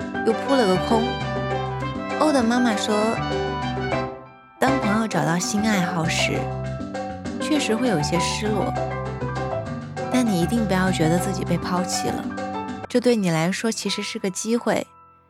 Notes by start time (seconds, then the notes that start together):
0.00 G2, high conga, maracas
0.14 G4 G5 G6, cowbell, low bongo, high conga, maracas
0.29 F#4 B4 D5, cowbell, high conga, low agogo, claves, maracas
0.45 B3 B4 D5 F#5 B5, high conga, maracas
0.59 cowbell, high conga, low agogo, maracas
0.74 D2 D4 D5 G5 D6, cowbell, high conga, low conga, low agogo, claves, maracas
0.90 G3 G4 B4 D5 G5, cowbell, high conga, low conga, low agogo, maracas
1.05 B3 B4 B5, high conga, maracas
1.19 C2 F#4 B4 D5, cowbell, high conga, low timbale, low agogo, claves, maracas
1.35 G3 G4 G5, cowbell, high conga, maracas
1.50 G3 E4 G4 C5 G5, cowbell, high conga, low agogo, claves, maracas
1.65 B4, high conga, maracas
1.80 C4 C5 C6, cowbell, high conga, low agogo, maracas
1.95 G2 G4 C5 E5, high conga, maracas
2.09 G4 G5 G6, cowbell, high conga, low agogo, claves, maracas
2.26 E4 E5 E6, cowbell, high conga, maracas
2.40 G2, cowbell, high conga, low agogo, maracas
2.56 G4 G5 G6, cowbell, high conga, maracas
2.71 F#4 B4 D5, cowbell, high conga, low agogo, claves, maracas
2.86 B3 B4 E5 B5, high conga, maracas
3.00 cowbell, high conga, low agogo, maracas
3.16 D2 D4 B4 D5 D6, cowbell, high conga, low conga, low agogo, claves, maracas
3.20 F#5
3.30 G3 G4 G5, cowbell, high conga, low conga, low agogo, maracas
3.47 B3 B4 B5, high conga, maracas
3.62 C2 G5, cowbell, high conga, low agogo, claves, maracas
3.76 G3 G4 G5, cowbell, high conga, maracas
3.80 F#5
3.91 C2 G4 C5 E5, cowbell, high conga, high timbale, claves, maracas
4.67 C2 G4 C5 E5, cowbell, high conga, high timbale, claves, maracas
4.82 C2 G4 C5 E5, cowbell, high conga, high timbale, claves, maracas
5.12 F#3 A3 B3, cowbell, high conga, low agogo, maracas
5.28 high conga, maracas
5.43 cowbell, high conga, low agogo, maracas
5.57 G2, cowbell, high conga, low conga, low agogo, maracas
5.73 F#5, cowbell, high conga, low agogo, maracas
5.89 A4, high conga, maracas
6.04 C2 D5, cowbell, high conga, low agogo, maracas
6.19 E5, cowbell, high conga, maracas
6.34 E3 G3 C4, cowbell, low agogo, maracas
6.50 high conga, maracas
6.64 cowbell, high conga, low agogo, maracas
6.79 G2, high conga, maracas
6.94 cowbell, high conga, low agogo, maracas
7.10 F#2, cowbell, high conga, maracas
7.25 G2, cowbell, high conga, low timbale, low agogo, maracas
7.40 C5, cowbell, high conga, maracas
7.54 F#3 A3 B3 B4, cowbell, high conga, low agogo, maracas
7.70 D5, high conga, maracas
7.85 F#5, cowbell, high conga, low agogo, maracas
8.00 D2 A5, cowbell, high conga, low conga, low agogo, maracas
8.14 F#3 A3 B3 B5, cowbell, high conga, low conga, low agogo, maracas
8.30 A5, high conga, maracas
8.45 C2 G5, cowbell, high conga, low timbale, low agogo, maracas
8.61 F#5, cowbell, high conga, maracas
8.75 E3 G3 C4 E5, cowbell, low agogo, maracas
8.91 C5, high conga, maracas
9.05 A4, cowbell, high conga, low agogo, maracas
9.21 C2 B4, high conga, maracas
9.35 E3 G3 C4 C5, cowbell, high conga, low agogo, maracas
9.50 A1 E5, cowbell, high conga, maracas
9.66 G1, cowbell, high conga, low timbale, low agogo, maracas
9.81 cowbell, maracas
9.97 F#3 A3 B3, cowbell, high conga, low agogo, maracas
10.12 E5, high conga, maracas
10.26 F#5, cowbell, high conga, low agogo, maracas
10.41 D2, cowbell, high conga, low conga, low agogo, maracas
10.56 cowbell, high conga, low agogo, maracas
10.71 high conga, maracas
10.86 C2, cowbell, high conga, low agogo, maracas
11.02 F#5, cowbell, high conga, maracas
11.17 E3 G3 C4 G5, cowbell, high conga, low agogo, maracas
11.31 maracas
11.46 cowbell, high conga, low agogo, maracas
11.61 G2, high conga, maracas
11.76 cowbell, high conga, low agogo, maracas
11.92 F#5, cowbell, high conga, maracas
12.07 G2 G5, cowbell, high conga, low agogo, maracas
12.23 cowbell, high conga, maracas
12.37 cowbell, high conga, low agogo, maracas
12.53 A4 A5, high conga, maracas
12.68 cowbell, high conga, low agogo, maracas